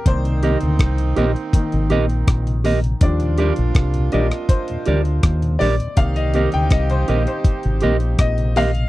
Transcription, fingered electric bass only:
\new Staff \with { instrumentName = "Fingered electric bass" } { \clef bass \time 4/4 \key c \minor \tempo 4 = 81 c,8. d,16 c,8 bes,,16 r8 aes,,16 bes,,8 bes,,4 | ees,8. bes,,16 c,8 bes,,16 r8. d,8 ees,8 bes,,16 r16 | c,8. d,16 c,8 bes,,16 r8 aes,,16 bes,,8 bes,,4 | }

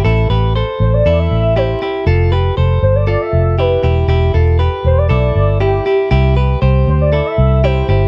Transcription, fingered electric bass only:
\new Staff \with { instrumentName = "Fingered electric bass" } { \clef bass \time 4/4 \key c \major \tempo 4 = 118 a,,8 a,,8. r16 a,,8 e,8 a,,4 r8 | f,,4 f,,8 g,,8. r16 f,,4 e,,8 | e,,8 e,,8. r16 e,,8 b,,8 g,,4 r8 | c,4 c,8 d,8. r16 c,4 g,,8 | }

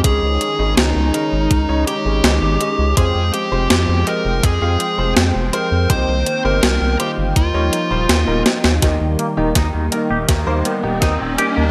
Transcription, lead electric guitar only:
\new Staff \with { instrumentName = "Lead electric guitar" } { \time 4/4 \key ees \mixolydian \tempo 4 = 82 aes'4 ees'4. g'4. | aes'8 g'8 g'8 bes'8 aes'4 r8 bes'8 | c''8. bes'8. g'8 f'4. r8 | r1 | }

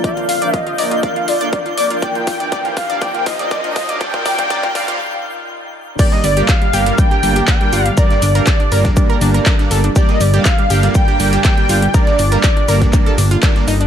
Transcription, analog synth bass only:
\new Staff \with { instrumentName = "Analog synth bass" } { \clef bass \time 4/4 \key g \minor \tempo 4 = 121 r1 | r1 | r1 | r8 g,,8 r8 g,,8 r8 g,,8 r8 g,,8 |
r8 g,,8 r8 g,,8 r8 g,,8 r8 g,,8 | r8 g,,8 r8 g,,8 r8 g,,8 r8 g,,8 | r8 g,,8 r8 g,,8 r8 g,,8 r8 g,,8 | }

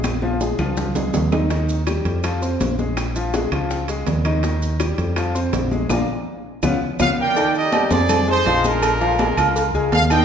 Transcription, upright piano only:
\new Staff \with { instrumentName = "Upright piano" } { \time 4/4 \key ees \major \tempo 4 = 164 <aes aes'>8 <f f'>8 <aes aes'>8 <f f'>4 <aes aes'>4 <ees ees'>8 | <ees ees'>4 <g g'>4 <f f'>8 <c' c''>4 <aes aes'>8~ | <aes aes'>8 <f f'>8 <aes aes'>8 <f f'>4 <aes aes'>4 <ees ees'>8 | <ees ees'>4 <g g'>4 <f f'>8 <c' c''>4 <aes aes'>8 |
<bes d' f'>8 r4. <ces' des' f'>8 r8 <ces' des' f'>8 r8 | <ees ees' d''>4 <g g' g''>8 <c' c'' c'''>4 <aes aes' aes''>8 <f f' f''>8 <aes aes' aes''>8~ | <aes aes' aes''>8 <f f' f''>8 <aes aes' aes''>8 <f' f'' f'''>4 <aes aes' aes''>4 <ees ees' ees''>8 | }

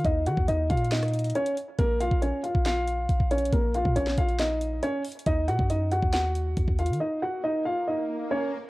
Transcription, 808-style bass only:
\new Staff \with { instrumentName = "808-style bass" } { \clef bass \time 4/4 \key ees \dorian \tempo 4 = 138 ees,8 ees16 ees,16 ees,8 bes,4. r4 | bes,,8. bes,,8 r8 bes,,4~ bes,,16 bes,,16 bes,,8. | bes,,8. bes,16 bes,,8 bes,,4. r4 | ees,8 bes,16 ges,4 ees,4~ ees,16 ees,16 ees,8 ees16 |
r1 | }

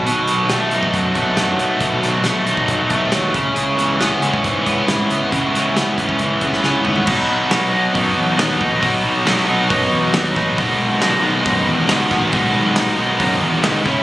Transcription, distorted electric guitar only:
\new Staff \with { instrumentName = "Distorted electric guitar" } { \clef bass \time 4/4 \key b \mixolydian \tempo 4 = 137 b,8 fis8 a8 dis'8 fis8 a8 fis8 a8 | b,8 fis8 a8 dis'8 fis8 a8 fis8 cis8 | cis8 e8 b8 cis'8 e8 b8 e8 b8 | cis8 e8 b8 cis'8 e8 b8 e8 b8 |
<b, fis b dis'>4 <b, fis b dis'>8 <b, fis b dis'>8 <b, fis b dis'>4 <b, fis b dis'>8 <b, fis b dis'>8 | <b, fis b dis'>4 <b, fis b dis'>8 <b, fis b dis'>8 <b, fis b dis'>4 <b, fis b dis'>8 <b, fis b dis'>8 | <b, dis gis b dis'>4 <b, dis gis b dis'>8 <b, dis gis b dis'>8 <b, dis gis b dis'>4 <b, dis gis b dis'>8 <b, dis gis b dis'>8 | <b, dis gis b dis'>4 <b, dis gis b dis'>8 <b, dis gis b dis'>8 <b, dis gis b dis'>4 <b, dis gis b dis'>8 <cis gis cis' e'>8 | }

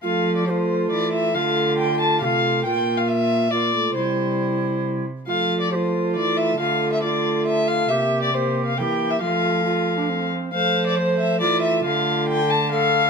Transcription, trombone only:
\new Staff \with { instrumentName = "Trombone" } { \time 3/4 \key f \major \tempo 4 = 137 a4 a2 | a2 a4 | bes2 bes8 a8 | g2~ g8 r8 |
a4 a2 | a4 a2 | bes4 bes4 bes4 | a2~ a8 r8 |
a4 a2 | a2 a4 | }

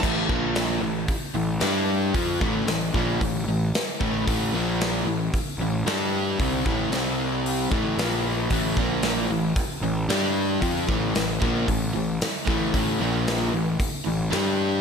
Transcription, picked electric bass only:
\new Staff \with { instrumentName = "Picked electric bass" } { \clef bass \time 4/4 \key a \minor \tempo 4 = 113 a,,8 bes,,4 a,,8 r8 a,,8 g,4 | f,8 a,,8 a,,8 bes,,8 a,,8 a,,8 r8 a,,8 | a,,8 bes,,4 a,,8 r8 a,,8 g,4 | c,8 a,,8 c,4. a,,8 bes,,4 |
a,,8 bes,,4 a,,8 r8 a,,8 g,4 | f,8 a,,8 a,,8 bes,,8 a,,8 a,,8 r8 a,,8 | a,,8 bes,,4 a,,8 r8 a,,8 g,4 | }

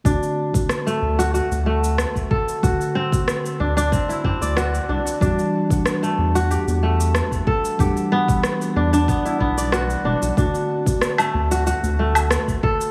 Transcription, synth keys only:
\new Staff \with { instrumentName = "Synth keys" } { \time 4/4 \key d \mixolydian \tempo 4 = 93 <d a c' fis'>8. <d a c' fis'>2.~ <d a c' fis'>16 | <d a c' fis'>8. <d a c' fis'>2.~ <d a c' fis'>16 | <e g d' fis'>8. <e g d' fis''>2.~ <e g d' fis''>16 | <e g d' fis''>8. <e g d' fis''>2.~ <e g d' fis''>16 |
<d a c' fis'>8. <d a c' fis'>2.~ <d a c' fis'>16 | }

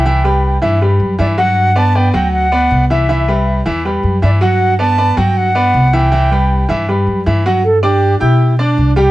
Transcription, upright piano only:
\new Staff \with { instrumentName = "Upright piano" } { \time 4/4 \key g \major \tempo 4 = 158 <e e' e''>8 <g g' b'>4 <e e' e''>8 <g g' b'>4 <e e' e''>8 <fis fis' fis''>8~ | <fis fis' fis''>8 <b b' d''>8 <b b' d''>8 <fis fis' fis''>4 <b b' d''>4 <e e' e''>8 | <e e' e''>8 <g g' b'>4 <e e' e''>8 <g g' b'>4 <e e' e''>8 <fis fis' fis''>8~ | <fis fis' fis''>8 <b b' d''>8 <b b' d''>8 <fis fis' fis''>4 <b b' d''>4 <e e' e''>8 |
<e e' e''>8 <g g' b'>4 <e e' e''>8 <g g' b'>4 <e e' e''>8 <fis fis' fis''>8 | r8 <d' d'' d'''>4 <g' g'' g'''>4 <d' d'' d'''>4 <g g' g''>8 | }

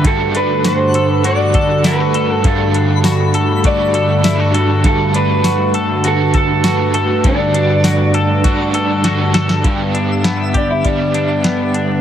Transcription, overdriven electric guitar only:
\new Staff \with { instrumentName = "Overdriven electric guitar" } { \time 4/4 \key d \mixolydian \tempo 4 = 100 <g, d g d' fis' a'>8 <g d' fis' a'>4. <g d' fis' a'>4 <g d' fis' a'>4 | <g, d g d' fis' a'>2 <g d' fis' a'>4 <g d' fis' a'>4 | <g, d g d' fis' a'>8 <g d' fis' a'>4. <g d' fis' a'>4 <g d' fis' a'>4 | <g, d g d' fis' a'>8 <g d' fis' a'>4. <g d' fis' a'>4 <g d' fis' a'>4 |
<g, d g b d' g'>2 <g b d' g'>8 <g b d' g'>4. | }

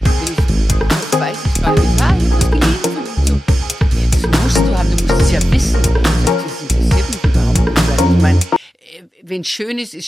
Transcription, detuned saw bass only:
\new Staff \with { instrumentName = "Detuned saw bass" } { \clef bass \time 4/4 \key bes \minor \tempo 4 = 140 r4 aes,,4 r4. ees,,16 r16 | bes,,2 bes,,16 r4 des,8 r16 | r4 bes,,4. aes,,4 f,,8~ | f,,4 bes,,4. r4 bes,,8 |
r4 bes,,4. f,4 r8 | }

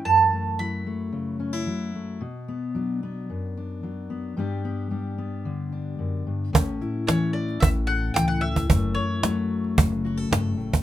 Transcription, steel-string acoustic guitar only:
\new Staff \with { instrumentName = "Steel-string acoustic guitar" } { \time 4/4 \key a \mixolydian \tempo 4 = 111 << { r8 a8 e'8 a4 cis'16 e'8. a8 | r8 b8 d'8 b4 d'4 b8 | <g b d' g'>8 b8 d'8 b4 d'4. | cis'8 e'8 cis'4. a'4 e'8 |
a8 e'8 a4. fis'16 a'4~ a'16 | } \\ { <fis, e>4 fis4 cis4 fis4 | b,4 fis4 fis,4 fis4 | g,4 g4 d4 fis,8 g,8 | a,4 e4 a,4 e4 |
fis,4 fis4 cis4 g,8 a,8 | } >> }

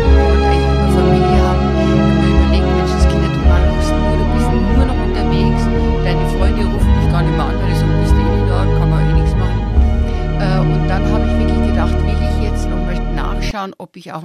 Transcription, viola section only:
\new Staff \with { instrumentName = "Viola section" } { \time 4/4 \key ees \phrygian \tempo 4 = 71 <fes' des''>16 <aes' fes''>16 <fes' des''>16 <aes' fes''>16 <fes' des''>16 <aes' fes''>16 <fes' des''>16 <aes' fes''>16 <fes' des''>16 <aes' fes''>16 <fes' des''>16 <aes' fes''>16 <fes' des''>16 <aes' fes''>16 <fes' des''>16 <aes' fes''>16 | <ees' bes'>16 ges'16 <ees' bes'>16 ges'16 <ees' bes'>16 ges'16 <ees' bes'>16 ges'16 <ees' bes'>16 ges'16 <ees' bes'>16 ges'16 <ees' bes'>16 ges'16 <ees' bes'>16 ges'16 | <ees' ces''>16 aes'16 <ees' ces''>16 aes'16 <ees' ces''>16 aes'16 <ees' ces''>16 aes'16 <ees' ces''>16 aes'16 <ees' ces''>16 aes'16 <ees' ces''>16 aes'16 <ges' bes'>8~ | <ges' bes'>1 | }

